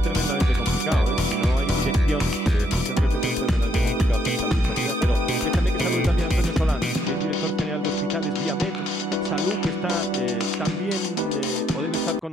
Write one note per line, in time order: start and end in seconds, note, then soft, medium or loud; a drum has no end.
0.00 0.89 G3 medium
0.00 2.93 G3 medium
0.00 0.89 D4 medium
0.00 0.89 E4 medium
0.00 0.89 F#4 medium
0.00 0.89 B4 medium
0.00 0.90 F#5 medium
0.00 2.93 D6 medium
0.00 closed hi-hat soft
0.15 0.24 E1 medium
0.15 open hi-hat loud
0.28 closed hi-hat medium
0.40 0.57 E2 medium
0.40 kick loud
0.40 snare loud
0.40 closed hi-hat medium
0.54 finger snap medium
0.54 closed hi-hat soft
0.66 0.75 E1 medium
0.66 open hi-hat loud
0.80 closed hi-hat medium
0.91 1.00 E2 medium
0.91 1.65 G3 medium
0.91 1.66 D4 medium
0.91 1.66 E4 medium
0.91 1.66 F#4 medium
0.91 1.66 B4 medium
0.91 2.95 E5 medium
0.91 kick loud
0.91 closed hi-hat medium
1.06 closed hi-hat soft
1.17 1.26 E1 medium
1.17 open hi-hat loud
1.31 finger snap medium
1.31 closed hi-hat medium
1.43 1.52 E2 medium
1.43 kick loud
1.43 snare loud
1.43 closed hi-hat medium
1.57 closed hi-hat soft
1.68 1.85 E1 medium
1.68 2.94 G3 medium
1.68 2.94 D4 medium
1.68 2.94 E4 medium
1.68 2.94 F#4 medium
1.68 2.95 B4 medium
1.68 open hi-hat loud
1.82 closed hi-hat medium
1.94 2.03 E2 medium
1.94 kick loud
1.94 closed hi-hat medium
2.08 muted slap bass stroke soft
2.08 closed hi-hat soft
2.20 2.29 E1 loud
2.20 finger snap medium
2.20 open hi-hat loud
2.33 finger snap medium
2.33 closed hi-hat medium
2.46 2.63 E2 medium
2.46 kick loud
2.46 snare loud
2.46 closed hi-hat medium
2.59 closed hi-hat soft
2.71 2.80 E1 medium
2.71 open hi-hat medium
2.86 closed hi-hat medium
2.96 3.06 B1 loud
2.96 3.70 A3 medium
2.96 3.71 C4 medium
2.96 3.71 D#4 medium
2.96 3.71 G4 medium
2.96 7.04 A4 medium
2.96 3.71 B4 medium
2.96 7.04 G5 medium
2.96 7.04 D#6 medium
2.96 kick loud
2.96 closed hi-hat medium
3.11 closed hi-hat soft
3.23 3.31 B2 medium
3.23 open hi-hat loud
3.36 muted slap bass stroke soft
3.36 closed hi-hat medium
3.48 3.57 B1 medium
3.48 kick loud
3.48 snare loud
3.48 closed hi-hat medium
3.62 closed hi-hat soft
3.73 3.91 B2 medium
3.73 4.99 A3 medium
3.73 4.99 C4 medium
3.73 4.99 D#4 medium
3.73 5.00 G4 medium
3.73 5.00 B4 medium
3.73 kick medium
3.73 open hi-hat medium
3.87 closed hi-hat medium
4.00 4.08 B1 medium
4.00 kick loud
4.00 closed hi-hat medium
4.13 closed hi-hat soft
4.25 4.34 B2 medium
4.25 open hi-hat loud
4.39 muted slap bass stroke soft
4.39 closed hi-hat medium
4.51 4.68 B1 medium
4.51 kick loud
4.51 snare loud
4.51 closed hi-hat medium
4.64 finger snap medium
4.64 closed hi-hat soft
4.76 4.85 B2 loud
4.76 open hi-hat loud
4.90 closed hi-hat medium
5.01 5.11 B1 loud
5.01 5.76 A3 medium
5.01 5.76 C4 medium
5.01 5.76 D#4 medium
5.01 5.76 G4 medium
5.01 5.77 B4 medium
5.01 kick loud
5.01 closed hi-hat medium
5.15 closed hi-hat soft
5.28 5.37 B2 medium
5.28 open hi-hat loud
5.41 finger snap soft
5.41 muted slap bass stroke soft
5.41 closed hi-hat medium
5.53 5.62 B1 medium
5.53 kick loud
5.53 snare loud
5.53 closed hi-hat medium
5.67 closed hi-hat soft
5.78 6.06 B2 medium
5.78 7.04 A3 medium
5.78 7.04 C4 medium
5.78 7.04 D#4 medium
5.78 7.05 G4 medium
5.78 7.05 B4 medium
5.78 open hi-hat loud
5.92 closed hi-hat medium
6.04 6.13 B1 medium
6.04 kick loud
6.04 snare medium
6.04 closed hi-hat medium
6.18 snare medium
6.18 closed hi-hat soft
6.30 6.39 B2 medium
6.30 kick medium
6.30 open hi-hat loud
6.44 muted slap bass stroke soft
6.44 snare medium
6.44 closed hi-hat medium
6.56 6.73 B1 medium
6.56 kick loud
6.56 snare medium
6.56 closed hi-hat medium
6.69 closed hi-hat soft
6.82 6.90 B2 medium
6.82 snare medium
6.82 open hi-hat loud
6.95 snare medium
6.95 closed hi-hat medium
7.06 11.14 E3 medium
7.06 7.81 G3 medium
7.06 7.81 D4 medium
7.06 11.14 D4 medium
7.06 7.81 E4 medium
7.06 7.82 F#4 medium
7.06 7.82 B4 medium
7.06 11.14 F#5 medium
7.06 closed hi-hat medium
7.06 shaker soft
7.20 closed hi-hat soft
7.33 open hi-hat loud
7.33 shaker medium
7.47 closed hi-hat medium
7.47 shaker soft
7.58 snare loud
7.58 closed hi-hat medium
7.83 9.09 G3 medium
7.83 9.09 D4 medium
7.83 9.09 E4 medium
7.83 9.10 F#4 medium
7.83 9.10 B4 medium
7.83 open hi-hat loud
7.83 shaker medium
7.97 closed hi-hat medium
7.97 shaker medium
8.10 closed hi-hat medium
8.10 shaker soft
8.23 closed hi-hat soft
8.35 open hi-hat medium
8.35 shaker medium
8.48 closed hi-hat medium
8.48 shaker soft
8.60 snare loud
8.60 closed hi-hat medium
8.60 shaker soft
8.75 finger snap medium
8.86 open hi-hat loud
8.86 shaker medium
9.00 closed hi-hat medium
9.00 shaker soft
9.11 9.86 G3 medium
9.11 9.86 D4 medium
9.11 9.86 E4 medium
9.11 9.86 F#4 medium
9.11 9.87 B4 medium
9.11 closed hi-hat medium
9.11 shaker soft
9.25 closed hi-hat medium
9.38 open hi-hat loud
9.38 shaker medium
9.51 finger snap medium
9.51 closed hi-hat medium
9.51 shaker medium
9.63 snare loud
9.63 closed hi-hat medium
9.63 shaker soft
9.88 11.14 G3 medium
9.88 11.14 D4 medium
9.88 11.15 E4 medium
9.88 11.15 F#4 medium
9.88 11.15 B4 medium
9.88 open hi-hat loud
9.88 shaker medium
10.02 closed hi-hat medium
10.02 shaker soft
10.14 closed hi-hat medium
10.14 shaker soft
10.28 closed hi-hat soft
10.41 finger snap medium
10.41 open hi-hat loud
10.41 shaker medium
10.53 finger snap medium
10.53 closed hi-hat medium
10.53 shaker medium
10.65 snare loud
10.65 closed hi-hat medium
10.65 shaker soft
10.91 open hi-hat medium
10.91 shaker medium
11.04 closed hi-hat medium
11.04 shaker medium
11.17 11.91 A3 medium
11.17 11.91 C4 medium
11.17 12.19 C4 medium
11.17 11.92 D#4 medium
11.17 12.19 D#4 medium
11.17 11.92 G4 medium
11.17 12.19 A4 medium
11.17 11.92 B4 medium
11.17 closed hi-hat medium
11.17 shaker soft
11.31 closed hi-hat soft
11.43 open hi-hat loud
11.43 shaker medium
11.56 closed hi-hat medium
11.56 shaker soft
11.69 snare loud
11.69 closed hi-hat medium
11.94 12.19 A3 medium
11.94 12.19 C4 medium
11.94 12.19 D#4 medium
11.94 12.19 G4 medium
11.94 12.19 B4 medium
11.94 open hi-hat medium
11.94 shaker medium
12.08 closed hi-hat medium
12.08 shaker soft